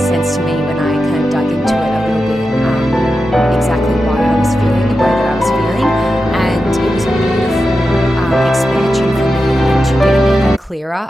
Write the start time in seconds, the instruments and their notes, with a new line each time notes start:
Already playing: double bass section G1, cello section G2, grand piano G2 D3 B3 D4 G4 B4 D5 G5 A5 B5, viola section D4, violin section B4
0.00 violin section D4
0.40 grand piano D3, violin section B4
0.80 viola section B3, violin section D4, grand piano D4 G4
1.22 grand piano B3
1.64 double bass section A1, grand piano A2 C5 E5 G5, cello section A2, viola section A3, violin section C4 C5
2.07 grand piano A3, violin section E5
2.50 double bass section C2, cello section C3, viola section G3, grand piano C4 C5, violin section E4
2.91 grand piano E3 A5, viola section F#3
3.32 grand piano B1 B4 D5 F#5, double bass section B1, cello section B2, viola section G#3, violin section D4 B4
3.75 grand piano G#3, viola section A3
4.17 double bass section G#1, cello section G#2, viola section B3, violin section C#4, grand piano D4 B4 D5 G#5
4.59 grand piano B2, viola section G#3
4.99 grand piano A1 C5 E5 A5, double bass section A1, cello section A2, viola section F#3, violin section C4 C5
5.41 grand piano G3 B5
5.82 viola section E3, violin section C4, grand piano E4 E5 G5 A5 C6
6.25 grand piano E2, violin section D4
6.64 grand piano G3, viola section A3, violin section E4 C5
7.06 grand piano E2, violin section F#4
7.48 double bass section B1, cello section B2, viola section G3, grand piano E4 E5, violin section E4 E5
7.90 grand piano G3
8.31 grand piano C2 G4 C5 E5, double bass section C2, cello section C3, viola section G3, violin section E4 E5
8.73 grand piano G3, viola section A3
9.15 viola section G3, grand piano E4 E5, violin section G4 C5
9.57 grand piano G2 G5, viola section E3
10.00 grand piano G3 G4 D5, viola section A3, violin section G4 E5
10.42 grand piano G2, violin section F#4